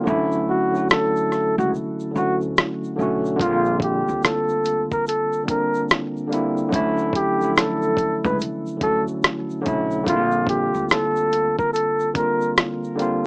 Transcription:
0.04 upright bass D2, tine electric piano D3 F#3 A3, shaker
0.09 tine electric piano C#4 E4
0.32 shaker
0.50 muted trumpet F#4
0.72 tine electric piano D3 F#3 A3, shaker
0.76 tine electric piano C#4 F#4
0.90 muted trumpet A4, cross-stick, shaker
1.16 shaker
1.32 cross-stick, shaker
1.58 upright bass C#2, muted trumpet F#4, shaker
1.75 shaker
2.00 shaker
2.12 tine electric piano D3 F#3 A3
2.16 upright bass D2, tine electric piano C#4 F#4, muted trumpet F#4, shaker
2.41 shaker
2.57 cross-stick, shaker
2.84 shaker
2.96 upright bass B1, tine electric piano D3 F#3 A3
3.00 tine electric piano C#4 F#4, shaker
3.25 shaker
3.36 upright bass A#1, tine electric piano D3 G3 A#3, kick, shaker
3.41 tine electric piano C4 F4, muted trumpet F4, closed hi-hat
3.65 shaker
3.80 muted trumpet G4, kick, closed hi-hat
4.08 upright bass D2, shaker
4.22 muted trumpet A4, cross-stick, closed hi-hat, shaker
4.49 shaker
4.65 closed hi-hat, shaker
4.91 muted trumpet A#4, kick, shaker
5.07 muted trumpet A4, closed hi-hat, shaker
5.32 shaker
5.43 tine electric piano D3 G3 A#3
5.48 tine electric piano C4 D4, muted trumpet A#4, kick, closed hi-hat, shaker
5.74 shaker
5.89 cross-stick, closed hi-hat, shaker
6.17 shaker
6.27 tine electric piano D3 G3 A#3
6.32 tine electric piano C4 E4, closed hi-hat, shaker
6.57 shaker
6.69 tine electric piano D3 F#3 A3, kick, shaker
6.73 upright bass D2, tine electric piano C#4 E4, closed hi-hat
6.98 shaker
7.13 muted trumpet G4, kick, closed hi-hat
7.38 tine electric piano D3 F3 A3, shaker
7.43 tine electric piano F#3 C#4 E4
7.56 muted trumpet A4, cross-stick, closed hi-hat, shaker
7.82 shaker
7.97 kick, closed hi-hat, shaker
8.25 upright bass C#2, muted trumpet B4, kick, shaker
8.40 closed hi-hat, shaker
8.66 shaker
8.77 tine electric piano D3 F#3 A3
8.81 upright bass D2, tine electric piano C#4 F#4, muted trumpet A4, kick, closed hi-hat, shaker
9.08 shaker
9.23 cross-stick, closed hi-hat, shaker
9.50 shaker
9.62 tine electric piano D3 F#3 A3
9.66 upright bass B1, tine electric piano C#4 E4, kick, closed hi-hat, shaker
9.91 shaker
10.03 upright bass A#1, tine electric piano D3 G3 A#3, kick, shaker
10.08 tine electric piano C4 E4, muted trumpet F4, closed hi-hat
10.16 tine electric piano F4
10.31 shaker
10.47 muted trumpet G4, kick, closed hi-hat
10.75 upright bass D2, shaker
10.89 muted trumpet A4, cross-stick, closed hi-hat, shaker
11.16 shaker
11.32 closed hi-hat, shaker
11.58 muted trumpet A#4, kick, shaker
11.73 muted trumpet A4, closed hi-hat, shaker
12.00 shaker
12.13 tine electric piano D3 G3 A#3, muted trumpet A#4, kick, closed hi-hat, shaker
12.18 tine electric piano C4 F4
12.41 shaker
12.57 cross-stick, closed hi-hat, shaker
12.84 shaker
12.95 tine electric piano D3 G3 A#3
12.99 tine electric piano C4 F4, closed hi-hat, shaker

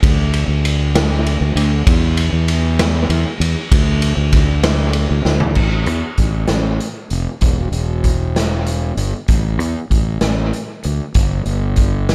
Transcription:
0.03 fingered electric bass D2, kick, ride
0.34 ride
0.48 fingered electric bass D2
0.65 ride
0.95 snare, ride
1.26 ride
1.41 fingered electric bass D2
1.55 fingered electric bass D2, ride
1.87 fingered electric bass E2, kick, ride
2.17 ride
2.33 fingered electric bass E2
2.48 ride
2.79 snare, ride
3.09 fingered electric bass E2, ride
3.40 fingered electric bass E2, ride
3.72 fingered electric bass D2, kick, ride
4.02 ride
4.17 fingered electric bass D2
4.33 kick, ride
4.63 snare, ride
4.93 ride
5.11 fingered electric bass D2
5.25 fingered electric bass D2, snare
5.40 floor tom
5.55 fingered electric bass A1, kick, crash
5.86 fingered electric bass E2, closed hi-hat
6.18 fingered electric bass A1, kick, closed hi-hat
6.47 fingered electric bass A1, snare, closed hi-hat
6.80 closed hi-hat
7.10 fingered electric bass F1, closed hi-hat
7.41 fingered electric bass E1, kick, closed hi-hat
7.72 fingered electric bass E1, closed hi-hat
8.04 kick, closed hi-hat
8.36 snare, closed hi-hat
8.66 closed hi-hat
8.97 fingered electric bass G1, closed hi-hat
9.28 fingered electric bass A1, kick, closed hi-hat
9.59 fingered electric bass E2, closed hi-hat
9.90 fingered electric bass A1, kick, closed hi-hat
10.21 fingered electric bass A1, snare, closed hi-hat
10.53 closed hi-hat
10.83 fingered electric bass D2, closed hi-hat
11.14 fingered electric bass G1, kick, closed hi-hat
11.45 fingered electric bass G1, closed hi-hat
11.76 kick, closed hi-hat
12.09 snare, closed hi-hat

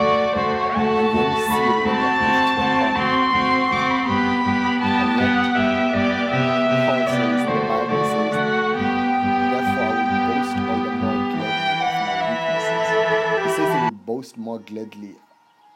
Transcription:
Already playing: viola A3, violin F#4 D5
0.33 cello D2, viola A3, violin F#4 C5
0.75 cello D2, viola A3, violin F#4 A5
1.13 cello D2, viola A3, violin F#4
1.49 cello D2, viola A3, violin F#4 B5
1.83 cello D2, viola C4, violin F#4 A5
2.20 cello D2, viola C4, violin F#4
2.57 cello D2, viola C4, violin F#4
2.94 cello D2, viola C4, violin F#4 C6
3.32 cello D2, viola C4, violin F#4
3.70 cello D2, viola C4, violin F#4 D6
3.82 violin C6
3.90 violin B5
3.98 violin C6
4.06 cello G2, viola B3, violin G4 B5
4.44 cello G2, viola B3, violin G4
4.81 cello G2, viola B3, violin G4 A5
5.17 cello G2, viola B3, violin G4 F#5
5.54 cello G2, viola B3, violin G4 E5
5.92 cello G2, viola B3, violin G4 D5
6.30 cello C3, viola B3, violin G4 E5
6.67 cello C3, viola B3, violin G4
7.05 cello C3, viola B3, violin G4 D5
7.46 cello D3, viola A3, violin F#4 C5
7.88 cello D3, viola A3, violin F#4 D5
8.32 cello D3, viola A3, violin F#4 F#5
8.76 cello G2, viola B3, violin G4 G5
9.22 cello G2, viola B3, violin G4
9.64 cello G2, viola B3, violin G4
10.08 cello G2, viola B3, violin G4
10.53 cello G2, viola B3, violin G4
10.99 cello G2, viola B3, violin G4
11.42 viola E3, violin G5 B5
11.80 violin F#5
12.20 violin E5
12.59 cello A4
13.37 cello G4
13.73 viola E3, cello F#4, violin A5

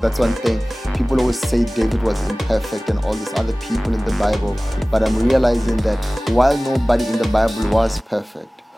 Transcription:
Already playing: fm bass G1, string section D4 G4 G5
0.12 closed hi-hat
0.22 fm bass G1, synth bell C5, open hi-hat
0.36 synth bell C5, cross-stick, closed hi-hat
0.46 synth bell C5, kick, snare, closed hi-hat
0.60 closed hi-hat
0.70 cross-stick, open hi-hat
0.84 fm bass G1, closed hi-hat
0.95 kick, closed hi-hat
1.09 wobble bass G1, closed hi-hat
1.19 snare, open hi-hat
1.33 closed hi-hat
1.43 synth bell D5, kick, snare, closed hi-hat
1.57 closed hi-hat
1.67 open hi-hat
1.81 wobble bass G1, cross-stick, closed hi-hat
1.91 fm bass G1, kick, closed hi-hat
2.06 closed hi-hat
2.16 open hi-hat
2.30 cross-stick, closed hi-hat
2.40 kick, snare, closed hi-hat
2.54 closed hi-hat
2.64 cross-stick, open hi-hat
2.78 closed hi-hat
2.88 kick, closed hi-hat
3.02 closed hi-hat
3.12 open hi-hat
3.26 cross-stick, closed hi-hat
3.36 kick, snare, closed hi-hat
3.51 closed hi-hat
3.61 open hi-hat
3.75 fm bass G1, closed hi-hat
3.85 kick, closed hi-hat
3.99 closed hi-hat
4.09 fm bass G1, open hi-hat
4.23 wobble bass G1, cross-stick, closed hi-hat
4.33 kick, snare, closed hi-hat
4.48 closed hi-hat
4.58 open hi-hat
4.72 wobble bass G1, closed hi-hat
4.82 kick, closed hi-hat
4.87 string section A5
4.96 closed hi-hat
5.06 wobble bass G1, snare, open hi-hat
5.20 wobble bass G1, closed hi-hat
5.30 wobble bass G1, kick, snare, closed hi-hat
5.44 closed hi-hat
5.54 open hi-hat
5.69 cross-stick, closed hi-hat
5.78 fm bass G1, kick, closed hi-hat, tambourine
5.92 closed hi-hat, tambourine
6.02 open hi-hat, tambourine
6.17 cross-stick, closed hi-hat, tambourine
6.27 kick, snare, closed hi-hat, tambourine
6.41 closed hi-hat, tambourine
6.50 synth bell G5, cross-stick, open hi-hat, tambourine
6.64 closed hi-hat, tambourine
6.75 kick, closed hi-hat, tambourine
6.89 closed hi-hat, tambourine
6.99 synth bell D5, open hi-hat, tambourine
7.14 synth bell D5, cross-stick, closed hi-hat, tambourine
7.23 kick, snare, closed hi-hat, tambourine
7.38 closed hi-hat, tambourine
7.48 open hi-hat, tambourine
7.62 fm bass G1, closed hi-hat, tambourine
7.72 kick, closed hi-hat, tambourine
7.86 closed hi-hat, tambourine
7.96 fm bass G1, open hi-hat, tambourine

